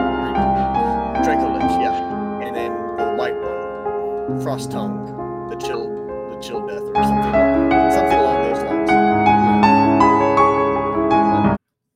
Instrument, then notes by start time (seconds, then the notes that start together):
grand piano
Already playing: C2 G#3 F5 G#5
0.00 C4 F4
0.35 C2 G5
0.74 A#3 G#5
1.15 C4 E4 G5
1.60 F2 G5
2.10 G#3
2.56 F4
2.98 G#4 F5
3.42 C5
3.85 G#4
4.28 C3
4.73 G#3
5.18 F4
5.63 G#4
6.09 C5
6.54 G#4
6.95 C#2 G#5
7.16 G#3
7.33 C#4 E5
7.54 E4
7.71 G#4 F#5
7.93 C#5
8.10 G#4 G#5
8.32 C#5
8.52 G#4
8.71 E4
8.89 G#3 F#5
9.11 G#2
9.26 G#3 G#5
9.47 G#2
9.63 C#4 A5
9.83 E4
10.00 G#4 B5
10.20 C#5
10.37 G#4 C#6
10.57 C#5
10.76 G#4
10.94 E4
11.11 G#3 G#5
11.31 G#2
11.44 C2